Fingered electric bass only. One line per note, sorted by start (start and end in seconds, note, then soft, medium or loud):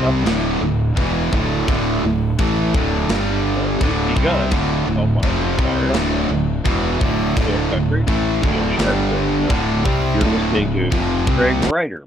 0.00 0.23 C2 loud
0.25 0.58 D1 medium
0.61 0.94 D1 medium
0.97 1.30 E1 loud
1.33 1.66 D1 loud
1.68 2.01 D1 loud
2.03 2.36 D1 medium
2.39 2.72 A1 medium
2.74 3.07 D1 loud
3.09 3.77 G1 medium
3.81 4.14 D1 medium
4.16 4.50 C2 medium
4.52 4.85 D1 loud
4.87 5.20 D1 medium
5.23 5.56 F1 medium
5.59 5.92 C2 loud
5.94 6.27 D1 medium
6.29 6.63 D1 medium
6.66 6.99 E1 medium
7.01 7.34 D1 medium
7.37 7.70 D1 loud
7.72 8.05 D1 medium
8.08 8.41 A1 loud
8.43 8.76 D1 loud
8.79 9.46 G1 medium
9.50 9.83 D1 medium
9.86 10.18 C2 medium
10.21 10.54 D1 loud
10.56 10.89 D1 medium
10.92 11.25 F1 loud
11.27 11.60 C2 loud
11.63 11.71 D1 medium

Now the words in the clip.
tough one. Well, we've begun. Help, I'm retired uh, from Hill Country, Bill Sharp, and uh, you're listening to Craig Ryder,